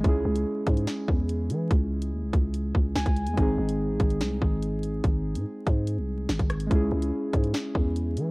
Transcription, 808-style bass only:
\new Staff \with { instrumentName = "808-style bass" } { \clef bass \time 4/4 \key cis \minor \tempo 4 = 144 cis,8 cis,8 r8 gis,8 r8 e,4 e8 | cis,4 dis,16 cis,16 cis,4 cis,8 cis,16 cis,8 e,16 | gis,,8 gis,,8. a,,16 gis,,8 bis,,8 gis,,4. | gis,,8. gis,16 r8 gis,8. bis,,8. gis,,16 gis,,8. |
cis,8 cis,8 r8 gis,8 r8 e,4 e8 | }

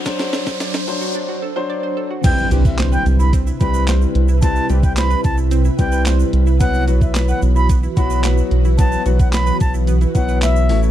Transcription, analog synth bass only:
\new Staff \with { instrumentName = "Analog synth bass" } { \clef bass \time 4/4 \key e \minor \tempo 4 = 110 r1 | r8 c,4 c,4 c,4 c,8~ | c,8 c,4 c,4 c,4 c,8~ | c,8 b,,4 b,,4 b,,4 b,,8~ |
b,,8 b,,4 b,,4 b,,4 a,,8 | }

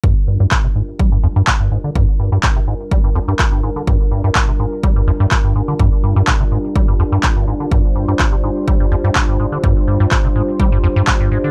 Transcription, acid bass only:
\new Staff \with { instrumentName = "Acid bass" } { \clef bass \time 4/4 \key g \phrygian \tempo 4 = 125 g,16 r16 g,16 g,16 bes,16 c16 aes,16 r16 g16 g,16 f,16 g,16 bes,16 g,16 aes,16 d16 | g,16 r16 g,16 g,16 bes,16 c16 aes,16 r16 g16 g,16 f,16 g,16 bes,16 g,16 aes,16 d16 | g,16 r16 g,16 g,16 bes,16 c16 aes,16 r16 g16 g,16 f,16 g,16 bes,16 g,16 aes,16 d16 | g,16 r16 g,16 g,16 bes,16 c16 aes,16 r16 g16 g,16 f,16 g,16 bes,16 g,16 aes,16 d16 |
g,16 r16 g,16 g,16 bes,16 c16 aes,16 r16 g16 g,16 f,16 g,16 bes,16 g,16 aes,16 d16 | g,16 r16 g,16 g,16 bes,16 c16 aes,16 r16 g16 g,16 f,16 g,16 bes,16 g,16 aes,16 d16 | }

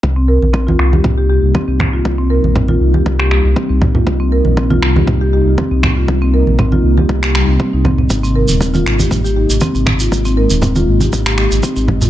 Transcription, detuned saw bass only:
\new Staff \with { instrumentName = "Detuned saw bass" } { \clef bass \time 4/4 \key c \minor \tempo 4 = 119 c,8. bes,,8. c,8 c,8. c,16 r16 c,8. | c,8. bes,,8. c,8 c,8. c,16 r16 c,8. | c,8. bes,,8. c,8 c,8. c,16 r16 c,8. | c,8. bes,,8. c,8 c,8. c,16 r16 c,8. |
aes,,8. ees,,8. aes,,8 aes,,8. aes,,16 r16 aes,,8. | aes,,8. ees,,8. aes,,8 aes,,8. aes,,16 r16 aes,,8. | }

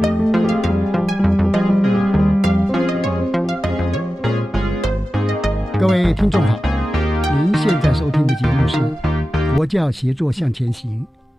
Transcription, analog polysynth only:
\new Staff \with { instrumentName = "Analog polysynth" } { \time 4/4 \key aes \major \tempo 4 = 100 r8 <aes c' f' aes'>4 r4 <aes c' f' aes'>16 r16 <aes c' f' aes'>4 | r8 <aes des' f' aes'>4 r8 <aes des' f' aes'>8 r8 <aes des' f' aes'>16 r16 <aes des' f' aes'>8 | r8 <bes c' ees' aes'>4 r4 <bes c' ees' aes'>16 r16 <bes c' ees' aes'>8 <bes ees' f' g'>8~ | <bes ees' f' g'>8 <bes ees' f' g'>4 r8 <bes ees' f' g'>8 r8 <bes ees' f' g'>16 r16 <bes ees' f' g'>8 | }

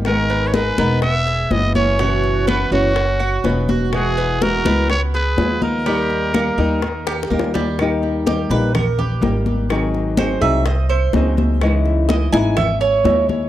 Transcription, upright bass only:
\new Staff \with { instrumentName = "Upright bass" } { \clef bass \time 4/4 \key dis \phrygian \tempo 4 = 125 gis,,4. e,,4. fis,,4~ | fis,,4. fis,,4. e,,4~ | e,,4. cis,4. dis,4~ | dis,4. dis,4. dis,4~ |
dis,4. ais,,4. gis,,4~ | gis,,4. bis,,4. cis,4~ | cis,4. gis,,4. dis,4 | }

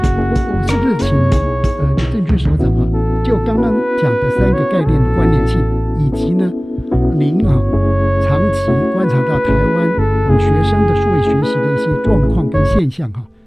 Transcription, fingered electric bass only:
\new Staff \with { instrumentName = "Fingered electric bass" } { \clef bass \time 4/4 \key a \lydian \tempo 4 = 94 fis,,8 r16 fis,,8 r16 fis,,16 fis,16 cis,16 b,,16 r16 cis,16 b,,16 r16 cis,16 dis,16 | a,,4.~ a,,16 r4 b,,16 r8 ais,,8 | a,,4.~ a,,16 r4 b,,16 r8 g,,8 | fis,,4.~ fis,,16 r4 gis,,16 r8 g,,8 |
fis,,4.~ fis,,16 r4 gis,,16 a,,16 r16 fis,,16 gis,,16 | }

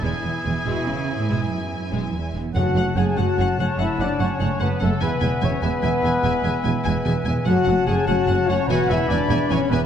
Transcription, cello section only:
\new Staff \with { instrumentName = "Cello section" } { \clef bass \time 12/8 \key e \major \tempo 4. = 98 e,8 e,8 e,8 b,8 cis8. a,16 gis,8 fis,4. e,4 | \key fis \minor fis,8 fis,8 fis,8 fis,8 fis,8 fis,8 fis,8 fis,8 fis,8 fis,8 fis,8 fis,8 | e,8 e,8 e,8 e,8 e,8 e,8 e,8 e,8 e,8 e,8 e,8 e,8 | fis,8 fis,8 fis,8 fis,8 fis,8 fis,8 e,8 e,8 e,8 e,8 e,8 e,8 | }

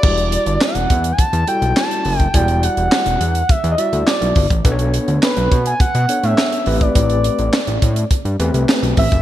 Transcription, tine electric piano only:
\new Staff \with { instrumentName = "Tine electric piano" } { \time 4/4 \key e \minor \tempo 4 = 104 << { <g' e''>16 r2. r8. | r1 | r1 | r1 | } \\ { <g e' fis' d''>4. r4 <g e' fis' a'>4 r8 | <g e' fis' d''>4. r4 <g e' fis' d''>4 r8 | <b d' a' b' cis''>4. r4 <b d' a' cis''>4 <a c' g' b'>8~ | <a c' g' b'>4 r4. <a c' g' b'>4 r8 | } >> }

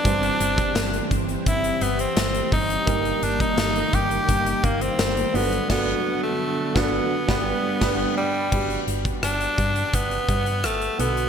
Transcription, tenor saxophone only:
\new Staff \with { instrumentName = "Tenor saxophone" } { \time 4/4 \key g \major \tempo 4 = 85 d'4. r8 e'8 b16 c'8. ees'8~ | ees'8 d'16 ees'8. g'4 bes16 c'8. b8 | b8. a8. b2 g8~ | g8 r8 d'4 b4 a8 b8 | }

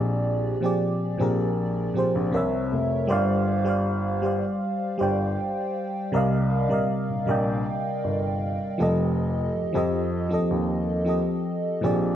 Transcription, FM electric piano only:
\new Staff \with { instrumentName = "FM electric piano" } { \time 4/4 \key c \minor \tempo 4 = 79 <bes, f c' g' aes' d''>8 r16 <bes, f c' g' aes' d''>8 r16 <bes, f c' g' aes' bes'>8. r16 <bes, f c' g' aes' c''>8 <c c' bes' des'' e''>8. r16 | <g g' c'' d'' f''>8 r16 <g g' c'' d'' f''>8 r16 <g g' c'' d'' f''>8. r16 <g g' c'' d'' g''>4 r8 | <c g bes' d'' ees'' f''>8 r16 <c g bes' d'' ees'' f''>8 r16 <c g bes' d'' ees'' g''>4~ <c g bes' d'' ees'' g''>16 r8. <f c' g' a' ees''>8~ | <f c' g' a' ees''>8 r16 <f c' g' a' ees''>8 r16 <f c' g' a' ees''>8. r16 <f c' g' a' ees''>4 <bes, f c' g' aes' d''>8 | }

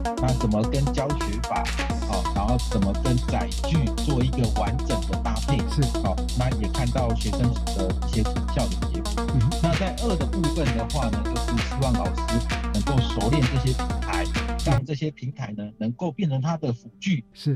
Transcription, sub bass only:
\new Staff \with { instrumentName = "Sub bass" } { \clef bass \time 4/4 \tempo 4 = 130 r16 bes,,16 bes,,16 bes,,16 r16 bes,,16 bes,,16 bes,,16 r16 bes,,16 bes,,16 bes,,16 r16 bes,,16 bes,,16 bes,,16 | r16 bes,,16 bes,,16 bes,,16 r16 bes,,16 bes,,16 bes,,16 r16 bes,,16 bes,,16 bes,,16 r16 bes,,16 bes,,16 bes,,16 | r16 bes,,16 bes,,16 bes,,16 r16 bes,,16 bes,,16 bes,,16 r16 bes,,16 bes,,16 bes,,16 r16 bes,,16 bes,,16 bes,,16 | r16 bes,,16 bes,,16 bes,,16 r16 bes,,16 bes,,16 bes,,16 r16 bes,,16 bes,,16 bes,,16 r16 bes,,16 bes,,16 bes,,16 |
r16 bes,,16 bes,,16 bes,,16 r16 bes,,16 bes,,16 bes,,16 r16 bes,,16 bes,,16 bes,,16 r16 bes,,16 bes,,16 bes,,16 | r16 bes,,16 bes,,16 bes,,16 r16 bes,,16 bes,,16 bes,,16 r16 bes,,16 bes,,16 bes,,16 r16 bes,,16 bes,,16 bes,,16 | r16 bes,,16 bes,,16 bes,,16 r16 bes,,16 bes,,16 bes,,16 r16 bes,,16 bes,,16 bes,,16 r16 bes,,16 bes,,16 bes,,16 | r16 bes,,16 bes,,16 bes,,16 r16 bes,,16 bes,,16 bes,,16 r16 bes,,16 bes,,16 bes,,16 r16 bes,,16 bes,,16 bes,,16 | }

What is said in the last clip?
那怎么跟教学法哦，然后怎么跟载具做一个完整的搭配是哦，那也看到学生的一些成效的结果。嗯那在二的部分的话呢，就是希望老师能够熟练这些平台，让这些平台呢能够变成他的辅具，是。